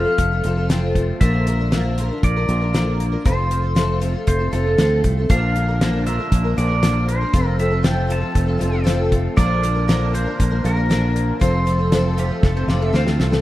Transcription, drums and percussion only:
0.18 kick, closed hi-hat
0.44 closed hi-hat
0.70 snare, closed hi-hat
0.95 kick, closed hi-hat
1.21 kick, closed hi-hat
1.47 closed hi-hat
1.72 snare, closed hi-hat
1.98 closed hi-hat
2.23 kick, closed hi-hat
2.49 closed hi-hat
2.74 snare, closed hi-hat
3.00 closed hi-hat
3.25 kick, closed hi-hat
3.51 closed hi-hat
3.76 snare, closed hi-hat
4.02 closed hi-hat
4.27 kick, closed hi-hat
4.53 closed hi-hat
4.78 snare, closed hi-hat
5.04 kick, closed hi-hat
5.30 kick, closed hi-hat
5.56 closed hi-hat
5.81 snare, closed hi-hat
6.06 closed hi-hat
6.32 kick, closed hi-hat
6.58 closed hi-hat
6.83 snare, closed hi-hat
7.09 closed hi-hat
7.33 kick, closed hi-hat
7.59 closed hi-hat
7.84 snare, closed hi-hat
8.10 closed hi-hat
8.35 kick, closed hi-hat
8.61 closed hi-hat
8.87 snare, closed hi-hat
9.12 kick, closed hi-hat
9.37 kick, closed hi-hat
9.63 closed hi-hat
9.89 snare, closed hi-hat
10.15 closed hi-hat
10.40 kick, closed hi-hat
10.65 closed hi-hat
10.91 snare, closed hi-hat
11.16 closed hi-hat
11.41 kick, closed hi-hat
11.67 closed hi-hat
11.92 snare, closed hi-hat
12.18 closed hi-hat
12.43 kick, snare
12.69 snare
12.94 snare
13.07 snare
13.20 snare
13.32 snare

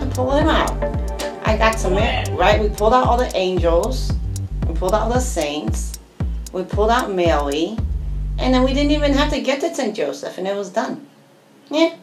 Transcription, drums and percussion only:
0.15 closed hi-hat
0.41 kick
0.68 closed hi-hat
0.94 kick
1.08 closed hi-hat
1.20 closed hi-hat
1.47 kick
1.73 closed hi-hat
1.99 kick
2.25 closed hi-hat
2.52 kick
2.78 closed hi-hat
3.05 kick
3.19 closed hi-hat
3.31 closed hi-hat
3.57 kick
3.83 closed hi-hat
4.10 kick
4.36 closed hi-hat
4.62 kick
4.89 closed hi-hat
5.15 kick
5.29 closed hi-hat
5.41 closed hi-hat
5.68 kick
5.94 closed hi-hat
6.20 kick
6.47 closed hi-hat
6.73 kick
6.99 closed hi-hat
7.26 kick
7.40 closed hi-hat
7.52 closed hi-hat
7.78 kick, floor tom

